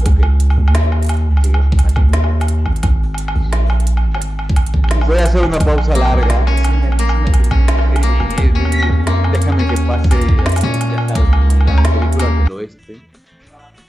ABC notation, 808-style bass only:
X:1
M:4/4
L:1/16
Q:"Swing 16ths" 1/4=173
K:Dbmix
V:1 name="808-style bass" clef=bass
D,,6 D,, E,,6- E,, D,,2- | D,,6 D,, E,,6- E,, A,,,2 | A,,,6 A,,, B,,,6- B,,, A,,,2- | A,,,6 A,,, B,,,6- B,,, E,,,2 |
B,,,6 B,,, C,,6- C,, B,,,2- | B,,,6 B,,, C,,6- C,, F,,,2 | E,,6 E,, F,,6- F,, E,,2- | E,,6 E,, F,,3 B,,6 |
D,,6 D,, E,,6- E,, D,,2 |]